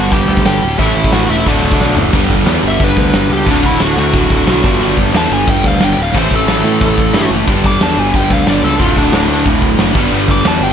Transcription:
Already playing: G2 D3 G3 B3 D4 F#4 G4 F#5
0.11 G1 G2 D3 G3 G4 G5, kick, crash
0.28 D2
0.37 kick
0.45 G1 G2 D3 G3 G4 G5, snare, crash
0.62 D1 G2 D3 G3
0.78 A1 A2 E3 A3 C#4 E4 A4 E5, kick, crash
0.95 A1
1.04 kick
1.12 A1 A2 E3 A3 F#4 F#5, snare, crash
1.28 E1 A2 E3 A3 E4 E5
1.46 D1 D2 A2 D3 A3 D4 F#4 D5, kick, crash
1.62 D1
1.72 kick
1.79 B1 D2 A2 D3, snare
1.97 F#1 D2 A2 D3, floor tom
2.12 G1 G2 D3 G3 B3 D4 G4, kick, crash
2.29 G1, kick
2.46 E2 G2 D3 G3, snare, crash
2.63 G1 G2 D3 G3
2.68 E5
2.80 G1 G2 D3 G3, kick, crash
2.84 B4
2.97 D2, kick
3.13 G1 G2 D3 G3, snare, crash
3.29 C#2 G2 D3 G3
3.33 G4
3.45 D1 D2 A2 D3 A3 F#4, kick, crash
3.51 D4
3.63 D1 E4, kick
3.80 D1 D2 A2 D3 F#4, snare, crash
3.97 D2 A2 D3 F#4
4.13 D1 D2 A2 D3, kick, crash
4.30 D1, kick
4.46 B1 D2 A2 D3, snare, crash
4.62 G1 G2 D3 G3 B3 D4 G4, kick
4.79 G1 G2 D3 G3, crash
4.97 G1, kick
5.13 E2 G2 D3 G3 A5, snare, crash
5.30 G1 G2 D3 G3 G#5
5.47 G1 G2 D3 G3 G5, kick, crash
5.64 D2 F5, kick
5.80 G1 G2 D3 G3, snare, crash
5.84 G5
5.97 D1 G2 D3 G3
6.03 F5
6.12 A1 A2 E3 A3 C#4 E4 A4, kick, crash
6.18 C5
6.31 A1, kick
6.36 A4
6.47 A1 A2 E3 A3, snare, crash
6.64 A2 E3 A3
6.81 A1 A2 E3 A3, kick, crash
6.98 A1, kick
7.13 G2 A2 E3 A3, snare, crash
7.29 F#1 A2 E3 A3
7.46 G1 G2 D3 G3 B3 D4 G4, kick, crash
7.64 G1 D6, kick
7.80 E2 G2 D3 G3 A5, snare, crash
7.97 G1 G2 D3 G3 G#5
8.14 G1 G2 D3 G3 G5, kick, crash
8.30 D2 F5, kick
8.46 G1 G2 D3 G3 D5, snare, crash
8.62 C#2 G2 D3 G3 A4
8.79 D1 D2 A2 D3 A3 F4 F#4, kick, crash
8.96 D1 D4, kick
9.12 D1 D2 A2 D3 D4, snare, crash
9.28 D2 A2 D3
9.45 D1 D2 A2 D3, kick, crash
9.61 D1, kick
9.77 F#1 D2 A2 D3, snare, crash
9.94 G1 G2 D3 G3 B3 D4 G4, kick, crash
10.11 G1 G2 D3 G3, crash
10.28 G1 D6, kick
10.44 E2 G2 D3 G3 A5, snare, crash
10.61 G1 G2 D3 G3 G5

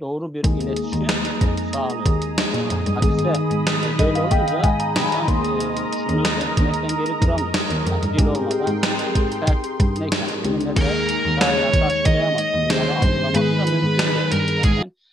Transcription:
0.43 D#2 G#3 A#3 D#4 G#4 D#5 A#5 D#6, kick, closed hi-hat
0.60 closed hi-hat
0.76 closed hi-hat
0.93 D#2, closed hi-hat
1.09 snare, closed hi-hat
1.25 closed hi-hat
1.41 F2, kick, closed hi-hat
1.57 closed hi-hat
1.73 closed hi-hat
1.90 closed hi-hat
2.06 D#2, kick, closed hi-hat
2.22 closed hi-hat
2.38 snare, closed hi-hat
2.54 A#2, closed hi-hat
2.70 F2, closed hi-hat
2.86 G2, closed hi-hat
3.01 G#2 D#3 B3 D#4 G#4 B5, kick, closed hi-hat
3.19 closed hi-hat
3.35 closed hi-hat
3.51 G#2, closed hi-hat
3.67 snare, closed hi-hat
3.83 closed hi-hat
3.99 G2 D#5, kick, closed hi-hat
4.15 F5, closed hi-hat
4.31 G5, kick, closed hi-hat
4.48 closed hi-hat
4.64 G#2 G#5, kick, closed hi-hat
4.80 A#5, closed hi-hat
4.96 B5, snare, closed hi-hat
5.12 closed hi-hat
5.27 D#2 G#3 A#3 D#4 G#4 A#4 A#5 C6, kick, closed hi-hat
5.44 closed hi-hat
5.60 closed hi-hat
5.77 closed hi-hat
5.93 closed hi-hat
6.09 D#2, closed hi-hat
6.25 snare, closed hi-hat
6.41 closed hi-hat
6.57 D#2, kick, closed hi-hat
6.74 closed hi-hat
6.89 closed hi-hat
7.06 closed hi-hat
7.22 F2, kick, closed hi-hat
7.38 closed hi-hat
7.54 snare, closed hi-hat
7.70 D#2, closed hi-hat
7.86 F2, closed hi-hat
8.03 G2, closed hi-hat
8.17 G#2 C4 D#4 G4 G#4 G5 C6, kick, closed hi-hat
8.35 closed hi-hat
8.51 closed hi-hat
8.67 G#2, closed hi-hat
8.83 snare, closed hi-hat
8.99 closed hi-hat
9.15 G#2, kick, closed hi-hat
9.32 closed hi-hat
9.47 kick, closed hi-hat
9.64 closed hi-hat
9.80 G2, kick, closed hi-hat
9.96 closed hi-hat
10.12 snare, closed hi-hat
10.28 closed hi-hat
10.44 C#2 G#3 C4 D#4 G4, closed hi-hat
10.61 closed hi-hat
10.75 D#2 G#3 A#3 D#4 G#4 A#4, kick, closed hi-hat, crash
11.09 closed hi-hat
11.25 D#2
11.41 C#5, snare, closed hi-hat
11.73 D#2, kick, closed hi-hat
11.90 closed hi-hat
12.05 D#3 D#5, kick, closed hi-hat
12.38 closed hi-hat
12.54 D#2
12.69 D#3 A#3 D#4 G#4 C5, snare, closed hi-hat
13.02 G2, kick, closed hi-hat
13.33 G#2 D#3 B3 D#4 G#4 B4, closed hi-hat
13.67 closed hi-hat
13.83 G#2
13.99 snare, closed hi-hat
14.31 G2 A#4, closed hi-hat
14.48 closed hi-hat
14.63 G#2 G#4, kick, closed hi-hat

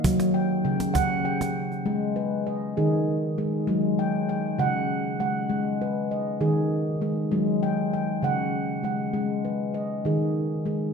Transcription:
Already playing: F5
0.04 F#3, cajon bass
0.20 cajon slap
0.34 G5
0.65 C#3 G5
0.80 cajon slap
0.94 C#3 F#5, cajon bass, cajon slap
1.25 G5
1.41 cajon slap
1.72 cajon slap
1.86 G#3
2.16 B4
2.47 D#5
2.77 D#3 G#4
3.38 G#3 G#4
3.67 F#3 G#3
3.99 G5
4.29 G5
4.58 C#3 F#5
5.20 G#3 F#5
5.50 G#3
5.82 B4
6.11 D#5
6.41 D#3 G#4
7.01 G#3 G#4
7.32 F#3 G#3
7.63 G5
7.93 G5
8.22 C#3 F#5
8.84 G#3 F#5
9.14 G#3
9.45 B4
9.74 D#5
10.05 D#3 G#4
10.65 G#3 G#4

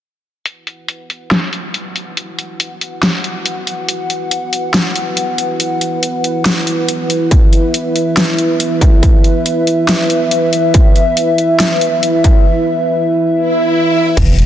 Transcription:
0.45 E4 B4 F#5, closed hi-hat
0.67 closed hi-hat
0.88 closed hi-hat
1.10 closed hi-hat
1.31 snare, closed hi-hat
1.53 closed hi-hat
1.74 closed hi-hat
1.96 closed hi-hat
2.17 closed hi-hat
2.39 closed hi-hat
2.60 closed hi-hat
2.81 closed hi-hat
3.03 snare, closed hi-hat
3.24 closed hi-hat
3.46 closed hi-hat
3.67 closed hi-hat
3.89 closed hi-hat
4.10 closed hi-hat
4.31 closed hi-hat
4.53 closed hi-hat
4.74 snare, closed hi-hat
4.96 closed hi-hat
5.17 closed hi-hat
5.38 closed hi-hat
5.60 closed hi-hat
5.81 closed hi-hat
6.03 closed hi-hat
6.24 closed hi-hat
6.46 snare, closed hi-hat
6.67 closed hi-hat
6.88 closed hi-hat
7.10 closed hi-hat
7.31 E5, kick, closed hi-hat
7.53 closed hi-hat
7.74 closed hi-hat
7.96 closed hi-hat
8.17 snare, closed hi-hat
8.39 closed hi-hat
8.60 closed hi-hat
8.81 kick, closed hi-hat
9.03 kick, closed hi-hat
9.24 closed hi-hat
9.46 closed hi-hat
9.67 closed hi-hat
9.89 snare, closed hi-hat
10.10 closed hi-hat
10.31 closed hi-hat
10.53 closed hi-hat
10.74 kick, closed hi-hat
10.96 closed hi-hat
11.17 closed hi-hat
11.38 closed hi-hat
11.60 snare, closed hi-hat
11.81 closed hi-hat
12.03 closed hi-hat
12.24 kick, closed hi-hat
13.31 swell
14.17 E1 E4 B4 F#5, kick, closed hi-hat, crash
14.39 closed hi-hat

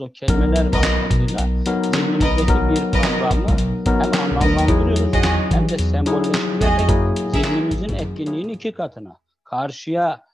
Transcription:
0.28 B1 F#3 B3 D#4 A#4, kick, closed hi-hat
0.56 closed hi-hat
0.73 C#2 A#4 B4 D#5, kick, closed hi-hat
0.83 B1, snare, clap, closed hi-hat
1.11 B2, kick, closed hi-hat
1.28 closed hi-hat
1.38 B1, closed hi-hat
1.66 F#3 B3 D#4 A#4, closed hi-hat
1.84 closed hi-hat
1.93 snare, clap, closed hi-hat
2.20 B1 A#4 B4 D#5, kick, closed hi-hat
2.38 A#1, closed hi-hat
2.48 B1 F#3 B3 D#4 A#4, kick, closed hi-hat
2.76 closed hi-hat
2.93 C#2 A#4 B4 D#5, kick, closed hi-hat
3.03 snare, clap, closed hi-hat
3.31 C#2, kick, closed hi-hat
3.48 C#2, kick, closed hi-hat
3.58 B1, closed hi-hat
3.86 B2 F#3 B3 D#4 A#4, kick, closed hi-hat
4.04 closed hi-hat
4.13 snare, clap, closed hi-hat
4.31 B1
4.40 D2 A#4 B4 D#5, kick, closed hi-hat
4.58 D#2, closed hi-hat
4.68 E2 F#3 D#4 E4 G#4, kick, closed hi-hat
4.96 closed hi-hat
5.13 F#2 F#4 G#4 D#5, kick, closed hi-hat
5.23 E2, snare, clap, closed hi-hat
5.51 E3, kick, closed hi-hat
5.69 closed hi-hat
5.79 E2, closed hi-hat
6.06 F#3 D#4 E4 G#4, closed hi-hat
6.24 closed hi-hat
6.34 snare, clap, closed hi-hat
6.61 E2 F#4 G#4 D#5, kick, closed hi-hat
6.79 F2, closed hi-hat
6.89 F#2 F#3 A#3 E4 G#4, kick, closed hi-hat
7.16 closed hi-hat
7.33 G#2 G#4 A#4 E5, kick, closed hi-hat
7.43 snare, clap, closed hi-hat
7.71 G#2, kick, closed hi-hat
7.89 G#2, kick, closed hi-hat
7.99 F#2, closed hi-hat, high tom
8.16 high tom
8.26 F#3 A#3 E4 G#4, closed hi-hat
8.44 closed hi-hat, mid tom
8.54 closed hi-hat, mid tom
8.72 F#2
8.81 E2 G#4 A#4 E5, closed hi-hat, floor tom
8.99 F2, closed hi-hat, floor tom

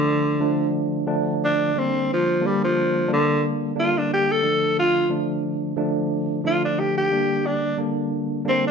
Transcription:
Already playing: D3 F3 A3 D4
0.40 D3 F3 A3 D4
1.07 D3 F3 A3 D4
1.45 D4
1.74 D3 G3 A#3 D4
1.79 C4
2.13 F3
2.41 D3 G3 A#3 D4
2.47 G3
2.64 F3
3.08 D3 G3 A#3 D4
3.13 D3
3.75 D3 G3 A#3 D4
3.79 F4
3.98 D4
4.13 G4
4.31 A4
4.42 D3 F3 A3 D4
4.79 F4
5.09 D3 F3 A3 D4
5.76 D3 F3 A3 D4
6.44 D3 F3 A3 D4 F4
6.65 D4
6.79 G4
6.98 G4
7.11 D3 G3 A#3 D4
7.46 D4
7.78 D3 G3 A#3 D4
8.45 D3 G3 A#3 D4
8.49 C4
8.67 D4

